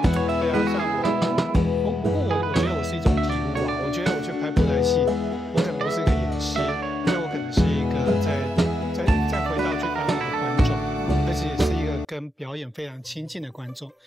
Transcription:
0.03 E2 B2 E3 G#3 B3 E4 B4 E5 F#5 G#5 E6, kick, ride
0.16 C#5
0.29 E5, ride
0.41 C#5
0.53 E3 G#3 B3 E4 G#4 B4, ride
0.67 F#4
0.79 E3 G#3 B3 E4 G#4
1.04 E3 G#3 B3 E4 G#4 D5, snare
1.22 snare
1.29 E3 G#3 B3 E4
1.38 snare
1.54 E2 B2 E3 G#3 B3 E4, kick, ride
2.04 F#2 E3 G#3 B3 E4 G#4 B4, ride
2.31 G#4
2.43 B4
2.54 E2 E3 G#3 B3 E4 G#4 C#5, snare, ride
2.67 E5
3.05 D2 D3 A3 D4 F#4, kick, ride
3.17 E5
3.30 D5, ride
3.55 D3 A3 D4 F#4 A4 C#5 D5, ride
3.68 D5
3.81 A3 D4 F#4
4.05 D3 A3 D4 F#4 A4 D5 F#5, snare, ride
4.31 A3 D4 F#4
4.56 E2 B2 E3 G#3 B3 G#4, kick, ride
5.06 E3 G#3 B3 G#4 B4 E5, ride
5.32 E3 G#3 B3 G#4
5.55 E3 G#3 B3 G#4 B4 C#5, snare, ride
5.81 E5
6.06 D2 D3 A3 D4 F#4, kick, ride
6.32 D5, ride
6.56 D3 A3 D4 F#4 A4 D5 E5, ride
6.69 D5
6.83 C#5
7.05 D3 A3 D4 F#4 A4 D5 F#5, snare, ride
7.31 A3 D4 F#4
7.56 E2 B2 E3 G#3 B3 G#4 B4 E5 G#5 E6, kick, ride
8.06 F#2 E3 G#3 B3 G#4 B4 E5, ride
8.30 E3 G#3 B3 G#4
8.56 E2 E3 G#3 B3 G#4 B4 E5, snare, ride
8.81 E3 G#3 B3 G#4
9.06 D2 D3 A3 D4 F#4 A4 D5 F#5 A5 D6, kick, ride
9.33 E5, ride
9.46 D5
9.56 D3 A3 D4 F#4 A4 B4 D5, ride
9.72 D5
9.83 B4
9.96 A#4
10.07 D3 A3 D4 F#4 A4 D5, snare, ride
10.21 E4
10.33 A4
10.57 A1 D3 A3 D4 F#4, kick, ride
11.08 C#2 A3 D4 F#4 A4 D5, ride
11.58 D2 D3 A3 D4 F#4 A4 D5, snare, ride

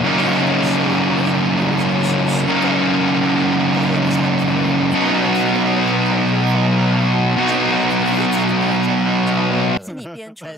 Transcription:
0.03 F#2 C#3 F#3 A#3 C#4 D#4
2.47 F#2 C#3 F#3 A#3 C#4 D#4
4.92 B2 F#3 B3 D#4 F#4
7.37 B2 F#3 B3 D#4 F#4

